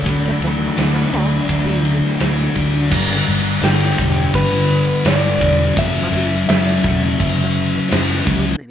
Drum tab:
CC |----------------|x---x---x---x---|x---x---x---x---|
RD |x-x-x-x-x-x-x-x-|----------------|----------------|
SD |----o------oo---|----o-------o---|----o-------o---|
BD |o-------o-----o-|o-----o-o-----o-|o-----o-o-----o-|